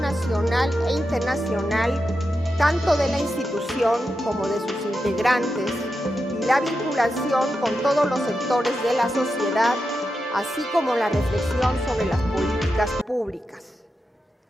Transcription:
Already playing: E2 D3 G3 A#3 E4 G4 A#4 C5 D5
0.10 closed hi-hat, high bongo, low conga
0.22 A#4, closed hi-hat
0.35 closed hi-hat, high conga, low conga
0.47 E4 G4 A#4 D5, closed hi-hat
0.60 closed hi-hat
0.72 closed hi-hat
0.84 closed hi-hat
0.97 D5, closed hi-hat
1.09 closed hi-hat, high conga
1.21 E4 G4 A#4 D5, closed hi-hat, high bongo
1.34 closed hi-hat
1.46 closed hi-hat
1.59 closed hi-hat
1.71 E5, closed hi-hat, high conga
1.84 closed hi-hat
1.96 closed hi-hat
2.08 closed hi-hat, high bongo, low conga
2.21 closed hi-hat, reverse cymbal
2.33 closed hi-hat, high conga
2.46 E5, closed hi-hat
2.58 closed hi-hat
2.70 closed hi-hat
2.83 E4 G4 A#4 E5, closed hi-hat, high bongo
2.95 E4 G4 A#4 D5, closed hi-hat
3.07 closed hi-hat, high conga, low conga
3.20 D3 A3 C4 F4 A4 C5 D5 C6, closed hi-hat, riser
3.32 closed hi-hat
3.45 D4, cross-stick, open hi-hat
3.57 cross-stick, closed hi-hat
3.69 A4 A5, clap, closed hi-hat, high conga
3.82 A4, closed hi-hat
3.94 open hi-hat
4.07 C5, closed hi-hat, high bongo, low conga
4.19 C4 A4 A5, closed hi-hat
4.32 closed hi-hat, high conga, low conga
4.44 D4 F4 A4 C5 D5, open hi-hat
4.56 closed hi-hat
4.68 F4, clap, closed hi-hat
4.81 A4, closed hi-hat
4.93 C5 C6, open hi-hat
5.06 C5, cross-stick, closed hi-hat, high conga, low conga
5.18 C4 F4 A4 C5 D5, closed hi-hat, high bongo
5.31 closed hi-hat
5.43 D4, cross-stick, open hi-hat
5.56 cross-stick
5.68 A4 D5 D6, clap, closed hi-hat, high conga
5.80 A4, closed hi-hat
5.92 open hi-hat
6.05 C5, closed hi-hat, high bongo, low conga
6.17 C4, closed hi-hat
6.30 closed hi-hat, high conga
6.42 D4 F4 A4 C5 E5 C6, open hi-hat
6.55 closed hi-hat
6.67 F4, clap, closed hi-hat
6.79 A4, closed hi-hat, high bongo
6.92 open hi-hat
7.04 C5, cross-stick, closed hi-hat, high conga
7.16 C4 D4 F4 A4 C5 D5 D6, closed hi-hat
7.29 closed hi-hat
7.41 D4, cross-stick, open hi-hat
7.54 cross-stick, closed hi-hat
7.66 A4 C5 C6, clap, closed hi-hat, high conga
7.79 A4, closed hi-hat
7.91 open hi-hat
8.03 C5, closed hi-hat, high bongo, low conga
8.16 C4 F4 A4 C5 D5 D6, closed hi-hat
8.28 closed hi-hat, high conga, low conga
8.40 D4, open hi-hat
8.53 closed hi-hat
8.65 A4 C5 C6, clap, closed hi-hat
8.78 A4, closed hi-hat
8.90 open hi-hat
9.03 C5, cross-stick, closed hi-hat, high conga, low conga
9.15 C4 F4 A4 C5 D5 D6, closed hi-hat, high bongo
9.28 closed hi-hat
9.40 D4, cross-stick, open hi-hat
9.52 cross-stick, closed hi-hat
9.64 C4 F4 A4 C5 D5 D6, clap, closed hi-hat, high conga
9.77 closed hi-hat
9.89 D4, open hi-hat
10.02 closed hi-hat, high bongo, low conga
10.14 F4 A4 C5 D5
10.39 F4 A4 C5 D5
10.64 F4 A4 C5 D5
10.88 F4 A4 C5 D5
11.13 D3 A3 C4 F4 A4 C5 C6, kick, closed hi-hat, crash, sub drop
11.26 closed hi-hat
11.38 D2 D4, cross-stick, open hi-hat
11.51 cross-stick, closed hi-hat
11.63 F4 A4 A5, kick, clap, closed hi-hat, high conga
11.75 A4, closed hi-hat
11.88 D2, open hi-hat
12.00 C5, closed hi-hat, high bongo, low conga
12.12 C4 A4 A5, kick, closed hi-hat
12.25 high conga, low conga
12.37 D2 D4 F4 A4 C5 D5, open hi-hat
12.50 closed hi-hat
12.62 F4, kick, clap, closed hi-hat
12.75 A4, closed hi-hat
12.87 D1 C5 C6, open hi-hat

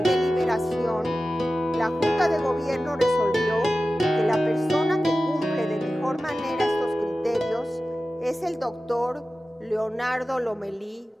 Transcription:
0.05 E2 F#4
0.40 E4
0.71 B3
1.05 E3
1.40 B3
1.74 E4
2.02 E2 G#4
2.39 B3
2.72 B3
3.01 B4
3.34 E3 A4
3.64 G#4
4.00 D#3 F#4
4.33 D#4
4.70 F#4
5.05 E4
5.42 F#3 D#4
5.81 B3
6.18 E2
6.28 E3
6.38 B3
6.49 E4
6.60 G#4
7.35 B4
7.41 E5

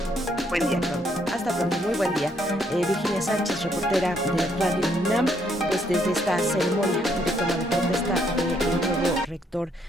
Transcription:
Already playing: C#3 A#3 C4 F4 C5 C#5 F5, riser
0.05 F3, closed hi-hat
0.16 C4, open hi-hat
0.27 A#4 F5 G#5, closed hi-hat
0.38 C#4, kick, snare, closed hi-hat
0.50 A#3, closed hi-hat
0.61 F3 C#5 F5, open hi-hat
0.72 F3, closed hi-hat
0.83 F3 G#3 G#4 F5, kick, snare, closed hi-hat
0.94 F3, closed hi-hat
1.05 F4 D#5 G5, open hi-hat
1.16 F3, closed hi-hat
1.27 G#3 G5 A#5, kick, snare, closed hi-hat
1.38 G#3, closed hi-hat
1.50 F3 G#4 F5, open hi-hat
1.61 F3, closed hi-hat
1.72 D#3 G3 A#3 G4 A#4 D#5 G5, kick, snare, closed hi-hat
1.83 G3, closed hi-hat
1.94 D#4, open hi-hat
2.05 D#5 G5 A#5, closed hi-hat, mid tom
2.16 G4, kick, snare, closed hi-hat
2.27 A#3, closed hi-hat
2.38 G3 D#5 G5, open hi-hat
2.50 G3, closed hi-hat
2.61 G#3 A#3 G#4 D#5 G5, kick, snare, closed hi-hat
2.72 G#3, closed hi-hat
2.83 G#4 F5 G#5, open hi-hat
2.94 G#3, closed hi-hat
3.05 A#3 G#5 C6, kick, snare, closed hi-hat
3.16 A#3, closed hi-hat, mid tom
3.27 G#3 D#5 G5, open hi-hat
3.38 G#3, closed hi-hat
3.49 F3 C#4 C#5 F5, kick, snare, closed hi-hat
3.61 F3, closed hi-hat
3.72 C#4, open hi-hat
3.83 C#5 F5 G#5, closed hi-hat
3.94 F4, kick, snare, closed hi-hat
4.05 G#3, closed hi-hat
4.16 F3 C#5 F5, open hi-hat
4.27 F3, closed hi-hat
4.38 F3 C#5 F5, kick, snare, closed hi-hat
4.50 F3, closed hi-hat
4.61 F4 D#5 G5, open hi-hat
4.72 F3, closed hi-hat
4.83 G#3 C#5 A#5, kick, snare, closed hi-hat
4.94 G#3, closed hi-hat
5.05 F3 C#5 F5, open hi-hat
5.16 F3, closed hi-hat
5.27 D#3 G#3 A#3 A#4 C5 D#5, kick, snare, closed hi-hat
5.38 G#3, closed hi-hat
5.50 D#4, open hi-hat
5.61 D#5 G5, closed hi-hat, mid tom
5.72 G#4, kick, snare, closed hi-hat
5.83 A#3, closed hi-hat
5.94 G#3 C5 D#5, open hi-hat
6.05 G#3, closed hi-hat
6.16 G#3 C5 D#5, kick, snare, closed hi-hat
6.27 G#3, closed hi-hat
6.38 G#3 G#4 C5, open hi-hat
6.49 A#4, closed hi-hat
6.61 D#4 G4 A#4, kick, snare, closed hi-hat
6.72 G#4, closed hi-hat, mid tom
6.83 F4 G#4 A#4, open hi-hat
6.94 D#4, closed hi-hat
7.05 C#3 F3 C4 F4 A#4 C#5 F5, kick, snare, closed hi-hat, tambourine
7.16 F3, closed hi-hat, tambourine
7.27 C4, snare, open hi-hat, tambourine
7.38 A#4 F5 G#5, closed hi-hat, tambourine
7.50 C#4, kick, snare, closed hi-hat, tambourine
7.61 A#3, closed hi-hat, tambourine
7.72 F3 C#5 F5, snare, open hi-hat, tambourine
7.83 F3, closed hi-hat, tambourine
7.94 F3 G#3 G#4 C5 F5, kick, snare, closed hi-hat, tambourine
8.05 F3, closed hi-hat, tambourine
8.16 F4 D#5 G5, snare, open hi-hat, tambourine
8.27 F3, closed hi-hat, tambourine
8.38 G#3 G5 A#5, kick, snare, closed hi-hat, tambourine
8.50 G#3, closed hi-hat, tambourine
8.61 F3 G#4 F5, snare, open hi-hat, tambourine
8.72 F3, closed hi-hat, tambourine
8.83 D#3 G3 A#3 G4 A#4 D#5 G5, kick, snare, closed hi-hat, tambourine
8.94 G3, closed hi-hat, tambourine
9.05 D#4, snare, open hi-hat, tambourine
9.16 D#5 G5 A#5, closed hi-hat, mid tom, tambourine

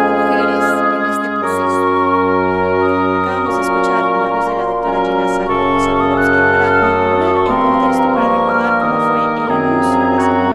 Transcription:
Already playing: F2 G#3 C#4 G#4 G#5
0.38 F6
0.73 D#6
1.42 F#2 F#3 C#4 A#4 C#6
2.81 D#6
3.46 A#2 F#3 C#4 A#4 C#6
4.31 A#5
4.48 C6
4.82 F#3 C#4 A#4 A#5
5.47 F#2 C#3 C#4 A4 C#6
6.00 D#6
6.16 A4 F#6
6.67 F6
6.82 F#3 A3 D#6
7.35 C#6
7.46 G2 F3 C6
7.50 C4 A#4
7.99 A#5
8.15 A#3 A#4 C#6
8.49 F6
8.81 D#3 A#4 D#6
9.47 F#2 D#3 C4 G#4 A#5
9.82 F3
10.18 F#3 F#4

